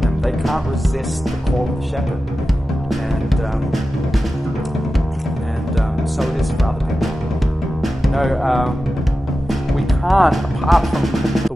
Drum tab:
SD |----o-------o---|------------o---|----o---oo------|------------o---|
T1 |----------------|----------------|-----------o----|----------------|
T2 |----o-o-------oo|----o-o--------o|----o-o-----o---|----o-o--------o|
FT |o--o---o--o---o-|o--o---o--o---o-|o--o---o------oo|o--o---o--o---o-|
BD |o-o-----o-----o-|--------o-----o-|o-o-----o-------|o-------o-----o-|

SD |----o-------o---|------------o---|----o---ooooooo-|
T1 |----------------|----------------|----------------|
T2 |----o-o-------oo|----o-o--------o|----o-o---------|
FT |o--o---o--o---o-|o--o---o--o---o-|o--o---o--------|
BD |o-o-----o-----o-|--------o-----o-|o-o-----o-------|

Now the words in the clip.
them. They can't resist the call of the shepherd. And, um, and um, so it is for other people. You know, um, we can't, apart from the